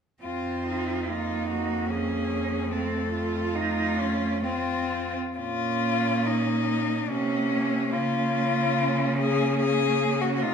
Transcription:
0.23 F2 C4 F4
0.67 D#4
1.08 A#3 D#4 F4
1.50 F#4
1.90 C#4 G#4
2.70 A3 C4 A4
3.12 F4
3.54 A3 D#4 F4
3.99 C#4
4.43 C4 F4
5.37 A#2 A#3 C#4 F4
6.26 D#4
7.09 C3 A#3 C#4
7.92 C#3 A#3 C#4 F4
9.19 G#4
9.60 G#4
10.21 F#4
10.35 F#4
10.41 C3 A3 D#4 F4

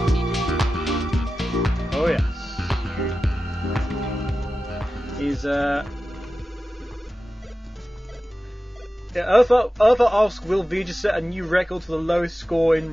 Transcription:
Already playing: A#1 A#3 F4 G4 D6
0.07 D#4, kick, closed hi-hat, shaker
0.34 open hi-hat, shaker
0.48 D#2 D#4, closed hi-hat, shaker
0.60 kick, clap, closed hi-hat, shaker
0.74 D#2, closed hi-hat
0.86 A#3 D4 F4 G4, open hi-hat, shaker
1.00 closed hi-hat, shaker
1.13 D#2 A#3, kick, closed hi-hat, shaker
1.27 D#5, closed hi-hat, shaker
1.39 A#1 A#4, open hi-hat, shaker
1.53 A#3 D4 F4 G4 A#4, shaker
1.66 G4, kick, clap, closed hi-hat, shaker
1.79 D#5, closed hi-hat
1.92 A#1 F4, open hi-hat, shaker
2.06 A#1, shaker
2.19 F2 G#3 G5 F6, kick, closed hi-hat
2.58 F2, closed hi-hat
2.71 kick, clap, closed hi-hat
2.85 F2, closed hi-hat
2.97 G#3 C4 D#4 G4
3.11 closed hi-hat
3.24 F2, kick, closed hi-hat
3.38 closed hi-hat
3.63 G#3 C4 D#4 G4
3.76 kick, clap, closed hi-hat
3.89 C2 G#3 C4 D#4 G4, closed hi-hat
4.02 C2
4.29 kick, closed hi-hat
4.69 F2, closed hi-hat
4.82 kick, clap, closed hi-hat
4.95 F2, closed hi-hat
5.07 G#3 C4 D#4 G4
5.22 closed hi-hat
5.34 F2, kick, closed hi-hat
5.48 closed hi-hat
5.61 C2
5.74 G#3 C4 D#4 G4
5.87 kick, clap, closed hi-hat
6.00 G#3 C4 D#4 G4, closed hi-hat
6.13 C2
6.27 F1
6.39 D#2 D5, kick, closed hi-hat
6.80 D#2, closed hi-hat
6.92 kick, clap, closed hi-hat
7.06 D#2, closed hi-hat
7.18 A#3 D4 F4 G4
7.32 closed hi-hat
7.44 D#2, kick, closed hi-hat
7.58 closed hi-hat
7.84 A#3 D4 F4 G4
7.97 kick, clap, closed hi-hat
8.10 A#1 A#3 D4 F4 G4, closed hi-hat
8.24 A#1
8.49 kick, closed hi-hat
8.63 closed hi-hat
8.90 D#2
9.02 kick, clap
9.16 D#2
9.28 A#3 D4 F4 G4
9.42 closed hi-hat
9.55 D#2, kick, closed hi-hat
9.82 A#1
9.95 A#3 D4 F4 G4
10.07 kick, clap
10.21 closed hi-hat
10.34 A#1
10.48 A#1

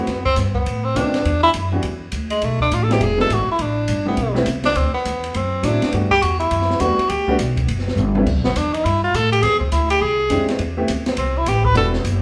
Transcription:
Already playing: B3
0.07 F#2, kick, snare, ride
0.25 C4, kick
0.36 G2, kick, snare, hi-hat pedal, ride
0.55 B3, kick
0.66 A2, kick, ride
0.84 C4
0.95 D2 D#3 A3 B3 C4 D4 F4, kick, hi-hat pedal, ride
1.14 snare, ride
1.25 E2, kick, ride
1.43 E4
1.54 F#2, kick, hi-hat pedal, ride
1.72 E3 G3 B3 D4 F#4
1.83 E2, kick, ride
2.12 D2, kick, hi-hat pedal, ride
2.30 G#3, ride
2.42 B1 A3, kick, ride
2.60 D4, kick
2.72 A1 F4, hi-hat pedal, ride
2.83 A4
2.89 F#3 G#3 B3 D4 E4 G4, snare, ride
3.01 E1 G#4, kick, ride
3.17 F#3 G#3 B3 D4 E4 A4, snare
3.30 G#1 F#4, kick, hi-hat pedal, ride
3.49 E4, muted upright bass stroke
3.59 A1 D4, kick, ride
3.88 G1, kick, hi-hat pedal, ride
4.06 G3 A3 B3 C4 E4
4.17 B1, kick, ride
4.34 G3 A3 B3 C4 E4, snare
4.46 C2, kick, hi-hat pedal, ride
4.64 D4, snare, ride
4.75 D2 C4, kick, ride
4.94 B3, muted upright bass stroke
5.05 E2, kick, hi-hat pedal, ride
5.24 ride
5.34 F#2 C4, kick, ride
5.63 A2 F#3 A3 C4 D4 E4, kick, hi-hat pedal, ride
5.82 muted upright bass stroke, snare, ride
5.92 G2 G3 A3 B3 D4 F#4, kick, ride
6.11 G4, kick
6.22 E2 F#4, kick, hi-hat pedal, ride
6.40 E4, ride
6.51 F#2, kick, ride
6.61 snare
6.70 snare
6.79 E2 G3 A3 B3 D4 F#4, kick, hi-hat pedal, ride
6.98 muted upright bass stroke, ride
7.09 D2 G4, kick, ride
7.28 G3 A3 B3 D4 F#4, kick
7.39 B1, hi-hat pedal, ride
7.57 kick, ride
7.68 F#1, kick, ride
7.79 snare
7.88 snare
7.96 G1, hi-hat pedal, high tom
8.15 G3 B3 C4 D4 E4, high tom
8.26 C2, kick, crash
8.36 B1
8.44 G1 B3, snare
8.56 E2 D4, kick, hi-hat pedal, ride
8.74 D#4, ride
8.85 G2 E4, kick, ride
9.04 F4
9.14 A2 A4, kick, hi-hat pedal, ride
9.32 G4, ride
9.42 E2 G#4, kick, snare, ride
9.60 C4, kick
9.72 D2 E4, hi-hat pedal, ride
9.90 G4, ride
10.01 C2 G#4, kick
10.30 F2 G#3 C4 D4 E4 G4, kick, hi-hat pedal, ride
10.48 snare, ride
10.59 E2, kick, ride
10.77 A3 B3 C4 E4 G4
10.88 D2, kick, hi-hat pedal, ride
11.06 snare, ride
11.17 C2 C4, kick, ride
11.38 E4
11.46 A1 G4, kick, snare, hi-hat pedal, ride
11.65 B4, kick
11.74 E1 G3 B3 D4 E4 F#4 A4, kick, ride
11.93 snare
12.04 F#1, kick, hi-hat pedal, ride

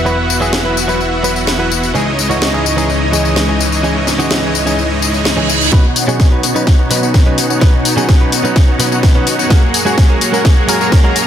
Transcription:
Already playing: E1 E3 B3 E4 F#4 B4 E5 F#5
0.05 F#3 B3 E4 B4, tambourine
0.30 tambourine
0.40 F#3 B3 E4 G#4, tambourine
0.53 snare, tambourine
0.64 F#3 B3 E4 B4
0.77 tambourine
0.87 F#3 B3 E4 B4, tambourine
1.01 tambourine
1.23 F#3 B3 E4 B4, tambourine
1.36 tambourine
1.47 snare, tambourine
1.58 F#3 B3 E4 B4
1.72 tambourine
1.83 tambourine
1.94 C#2 C#3 E3 G#3 C#4 D#4 E4 G#4 C#5 D#5, tambourine
2.19 tambourine
2.29 E3 C#4 D#4 F#4, tambourine
2.42 snare, tambourine
2.53 E3 C#4 D#4 G#4
2.66 tambourine
2.76 E3 C#4 D#4 G#4, tambourine
2.90 tambourine
3.12 E3 C#4 G#4 D#5, tambourine
3.25 tambourine
3.36 snare, tambourine
3.47 E3 C#4 D#4 G#4
3.60 tambourine
3.72 tambourine
3.83 E3 C#4 D#4 G#4, tambourine
4.07 snare, tambourine
4.18 E3 C#4 D#4 F#4, tambourine
4.31 snare, tambourine
4.42 E3 C#4 D#4 G#4
4.55 tambourine
4.66 E3 C#4 D#4 G#4, tambourine
4.78 tambourine, reverse cymbal
5.02 tambourine
5.14 tambourine
5.25 snare, tambourine
5.37 E3 C#4 D#4 G#4
5.49 tambourine
5.61 tambourine
5.72 B2 F#3 B3 C#4 D#4 F#4 B4 C#5 F#5, kick, snare, riser
5.96 open hi-hat, tambourine
6.07 B2 F#3 B3 C#4 D#4 F#4 G#4 C#5 F#5, tambourine
6.20 kick, snare, tambourine
6.31 B2 F#3 C#4 D#4 B4
6.43 B3 D#4 F#4 C#5 F#5, open hi-hat, tambourine
6.55 B2 F#3 C#4 D#4 B4, tambourine
6.67 kick, snare, tambourine
6.79 B3 D#4 F#4 C#5 F#5
6.90 B2 F#3 B3 C#4 D#4 F#4 B4 C#5 F#5, open hi-hat, tambourine
7.02 B3 D#4 F#4 C#5 F#5, tambourine
7.14 kick, snare, tambourine
7.25 B2 F#3 B3 C#4 D#4 F#4 B4 C#5 F#5
7.38 open hi-hat, tambourine
7.50 B3 D#4 F#4 C#5 F#5, tambourine
7.61 B2 F#3 B3 C#4 D#4 F#4 B4 F#5, kick, snare, tambourine
7.85 open hi-hat, tambourine
7.96 B2 F#3 B3 C#4 D#4 F#4 G#4 C#5 F#5, tambourine
8.09 kick, snare, tambourine
8.20 B2 F#3 C#4 D#4 B4
8.32 B3 D#4 F#4 C#5 F#5, open hi-hat, tambourine
8.43 B2 F#3 C#4 D#4 B4, tambourine
8.56 kick, snare, tambourine
8.68 B3 D#4 F#4 C#5 F#5
8.79 B2 F#3 B3 C#4 D#4 F#4 B4 C#5 F#5, open hi-hat, tambourine
8.91 B3 D#4 F#4 C#5 F#5, tambourine
9.03 kick, snare, tambourine
9.14 B2 F#3 B3 C#4 D#4 F#4 B4 C#5 F#5
9.27 open hi-hat, tambourine
9.38 B3 D#4 F#4 C#5 F#5, tambourine
9.50 F#2 G#3 C#4 F#4 G#4 A#4, kick, snare, tambourine
9.74 open hi-hat, tambourine
9.85 G#3 A#3 C#4 F#4 G#4 C#5 F#5, tambourine
9.98 kick, snare, tambourine
10.09 G#3 C#4 F#4 A#4
10.21 A#3 F#4 G#4 C#5 F#5, open hi-hat, tambourine
10.32 G#3 C#4 F#4 A#4, tambourine
10.45 kick, snare, tambourine
10.57 A#3 F#4 G#4 C#5 F#5
10.68 G#3 A#3 C#4 F#4 G#4 A#4 C#5 A#5, open hi-hat, tambourine
10.80 A#3 F#4 G#4 C#5 A#5, tambourine
10.92 kick, snare, tambourine
11.03 G#3 A#3 C#4 F#4 G#4 A#4 C#5 A#5
11.16 open hi-hat, tambourine

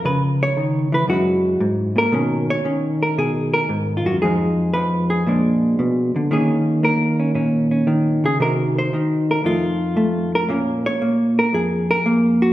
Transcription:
Already playing: G#3
0.05 C#3 B4
0.43 C#5
0.57 D#3
0.92 E3 B4
1.08 F#2 F#3 G#3 E4 F#4
1.60 G#2
1.96 A#2 A#4
2.12 B2 D#3 C#4
2.50 C#5
2.64 D#3 C#4
3.03 A#4
3.18 B2 G#4
3.54 A#4
3.69 G#2
3.97 F4
4.06 F#2 F#4
4.22 F2 F3 G#3 D#4 G#4
4.74 F3 B4
5.10 G#4
5.27 A#2 F3 G#3 D4
5.79 B2
6.16 D3
6.31 D#3 A#3 C#4 G#4
6.83 A#3 A#4
7.20 C#4
7.35 A#2 C#4
7.71 C#4
7.87 D#3
8.24 C#3 G#4
8.40 C3 D#3 D#4 F#4 A#4
8.78 C5
8.93 D#3 D#4
9.31 A#4
9.44 F2 A3 D#4 F4
9.97 A3
10.35 A#4
10.49 A#2 A#3 C#4
10.86 C#5
11.02 A#3
11.39 A#4
11.53 F2 G#4
11.91 A#4
12.06 A#3
12.42 F#4

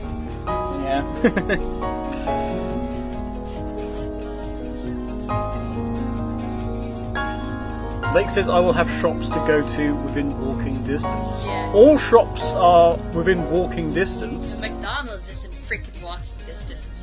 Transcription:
0.03 D#2
0.26 A#2
0.47 F#3 D#5 G#5 B5 D#6
0.70 C#4
0.93 D#4
1.15 A#4
1.37 F#4
1.59 A#4
1.82 D#4 C#5 F#5 A#5 C#6
2.07 C#4
2.27 A#2 G#4 C#5 E5 G#5
2.51 F#3
2.72 E2
2.93 B2
3.14 G#3
3.36 B3
3.56 D#4
3.76 G#4
3.98 D#4
4.18 G#4
4.38 D#4
4.60 B3
4.83 B2
5.08 G#3
5.29 G#1 D#5 G#5 C6 D#6
5.55 D#2
5.76 A#3
5.98 C4
6.19 D#4
6.43 F#4
6.67 A#4
6.93 F#4
7.15 D#4 G#5 C#6 F6 G#6
7.41 C4
7.62 D#2
7.84 A#3
8.03 G#1 F5 A#5 C6 F6
8.25 D#2
8.45 A#3
8.68 C4
8.90 D#4
9.11 F4
9.31 A#4 D#5 G#5 B5 D#6
9.54 F4
9.76 D#4
9.96 C4
10.17 D#2
10.38 A#3
10.60 G#1
10.83 D#2
11.03 G#3 C#5 F#5 A#5 C#6
11.27 A#3
11.47 D#4 B4 F5 G#5 B5
11.73 F#4
11.96 G#4
12.20 F#4
12.40 A#1 A#4 D#5 F#5 A#5
12.66 F2
12.90 G#3
13.15 A#3
13.38 D#2 F#4 B4 D#5 F#5
13.65 A#2
13.90 F#3
14.15 A#3
14.40 C#4
14.65 F4

